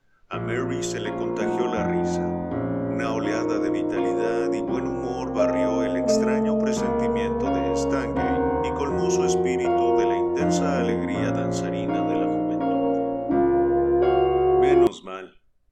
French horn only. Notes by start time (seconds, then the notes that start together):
2.50 C#4
3.23 D#4
3.97 C#4
4.68 C4
6.06 A3
6.76 A#3
7.44 C#4
8.15 C4
8.89 F#4
9.63 F4
10.40 D#4
10.59 C#4
10.77 A#3
10.97 C4
11.15 C#4
11.88 D#4
12.60 C#4
13.31 F4
14.02 F#4
14.71 F4